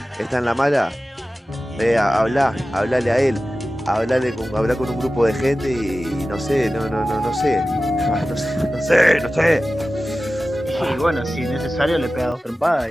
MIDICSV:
0, 0, Header, 1, 3, 480
1, 0, Start_track
1, 0, Key_signature, -5, "major"
1, 0, Tempo, 804290
1, 884, Time_signature, 4, 2, 24, 8
1, 1357, Tempo, 766284
1, 3757, Tempo, 832178
1, 5197, Tempo, 802139
1, 6637, Tempo, 756620
1, 7469, End_track
2, 0, Start_track
2, 0, Title_t, "Flute"
2, 0, Program_c, 0, 73
2, 4227, Note_on_c, 0, 80, 50
2, 4482, Note_on_c, 0, 78, 46
2, 4491, Note_off_c, 0, 80, 0
2, 4724, Note_on_c, 0, 77, 46
2, 4733, Note_off_c, 0, 78, 0
2, 4952, Note_on_c, 0, 75, 47
2, 4961, Note_off_c, 0, 77, 0
2, 5677, Note_on_c, 0, 73, 44
2, 5686, Note_off_c, 0, 75, 0
2, 6147, Note_on_c, 0, 72, 45
2, 6156, Note_off_c, 0, 73, 0
2, 6626, Note_off_c, 0, 72, 0
2, 6630, Note_on_c, 0, 70, 44
2, 6873, Note_off_c, 0, 70, 0
2, 6880, Note_on_c, 0, 71, 47
2, 7469, Note_off_c, 0, 71, 0
2, 7469, End_track
3, 0, Start_track
3, 0, Title_t, "Harp"
3, 0, Program_c, 1, 46
3, 883, Note_on_c, 1, 37, 31
3, 1046, Note_on_c, 1, 56, 24
3, 1206, Note_on_c, 1, 65, 27
3, 1363, Note_on_c, 1, 68, 27
3, 1513, Note_off_c, 1, 65, 0
3, 1521, Note_on_c, 1, 65, 26
3, 1676, Note_on_c, 1, 60, 28
3, 1840, Note_on_c, 1, 44, 28
3, 1989, Note_off_c, 1, 56, 0
3, 1996, Note_on_c, 1, 56, 28
3, 2149, Note_off_c, 1, 65, 0
3, 2157, Note_on_c, 1, 65, 31
3, 2303, Note_off_c, 1, 68, 0
3, 2310, Note_on_c, 1, 68, 32
3, 2459, Note_off_c, 1, 65, 0
3, 2466, Note_on_c, 1, 65, 33
3, 2620, Note_off_c, 1, 60, 0
3, 2627, Note_on_c, 1, 60, 34
3, 2777, Note_off_c, 1, 37, 0
3, 2785, Note_on_c, 1, 37, 41
3, 2804, Note_off_c, 1, 44, 0
3, 2805, Note_off_c, 1, 60, 0
3, 2949, Note_on_c, 1, 54, 33
3, 3104, Note_off_c, 1, 65, 0
3, 3112, Note_on_c, 1, 65, 34
3, 3264, Note_off_c, 1, 68, 0
3, 3272, Note_on_c, 1, 68, 40
3, 3422, Note_off_c, 1, 65, 0
3, 3429, Note_on_c, 1, 65, 37
3, 3596, Note_on_c, 1, 63, 33
3, 3749, Note_off_c, 1, 37, 0
3, 3757, Note_on_c, 1, 37, 42
3, 3902, Note_off_c, 1, 54, 0
3, 3909, Note_on_c, 1, 54, 34
3, 4062, Note_off_c, 1, 65, 0
3, 4069, Note_on_c, 1, 65, 37
3, 4219, Note_off_c, 1, 68, 0
3, 4226, Note_on_c, 1, 68, 36
3, 4385, Note_off_c, 1, 56, 0
3, 4388, Note_off_c, 1, 65, 0
3, 4395, Note_on_c, 1, 65, 32
3, 4551, Note_off_c, 1, 63, 0
3, 4558, Note_on_c, 1, 63, 34
3, 4711, Note_off_c, 1, 37, 0
3, 4718, Note_on_c, 1, 37, 34
3, 4741, Note_off_c, 1, 63, 0
3, 4744, Note_off_c, 1, 54, 0
3, 4874, Note_on_c, 1, 56, 28
3, 5025, Note_off_c, 1, 65, 0
3, 5032, Note_on_c, 1, 65, 30
3, 5183, Note_off_c, 1, 68, 0
3, 5189, Note_on_c, 1, 68, 31
3, 5345, Note_off_c, 1, 65, 0
3, 5352, Note_on_c, 1, 65, 28
3, 5511, Note_on_c, 1, 60, 29
3, 5670, Note_on_c, 1, 44, 32
3, 5818, Note_off_c, 1, 56, 0
3, 5825, Note_on_c, 1, 56, 28
3, 5984, Note_off_c, 1, 65, 0
3, 5991, Note_on_c, 1, 65, 33
3, 6139, Note_off_c, 1, 68, 0
3, 6146, Note_on_c, 1, 68, 33
3, 6303, Note_off_c, 1, 65, 0
3, 6310, Note_on_c, 1, 65, 29
3, 6467, Note_off_c, 1, 60, 0
3, 6474, Note_on_c, 1, 60, 30
3, 6637, Note_on_c, 1, 40, 37
3, 6651, Note_off_c, 1, 37, 0
3, 6653, Note_off_c, 1, 65, 0
3, 6654, Note_off_c, 1, 44, 0
3, 6654, Note_off_c, 1, 60, 0
3, 6788, Note_off_c, 1, 56, 0
3, 6795, Note_on_c, 1, 56, 30
3, 6961, Note_on_c, 1, 63, 30
3, 7113, Note_off_c, 1, 68, 0
3, 7121, Note_on_c, 1, 68, 30
3, 7267, Note_off_c, 1, 63, 0
3, 7274, Note_on_c, 1, 63, 31
3, 7433, Note_on_c, 1, 59, 31
3, 7469, Note_off_c, 1, 40, 0
3, 7469, Note_off_c, 1, 56, 0
3, 7469, Note_off_c, 1, 59, 0
3, 7469, Note_off_c, 1, 63, 0
3, 7469, Note_off_c, 1, 68, 0
3, 7469, End_track
0, 0, End_of_file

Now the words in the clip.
está en la mala, eh, habla, hablale a él hablarle con, hablar con un grupo de gente y, y no sé, no, no, no, no sé. Ah, No sé, no sé, no sé. Y bueno, si es necesario le pega dos trompadas.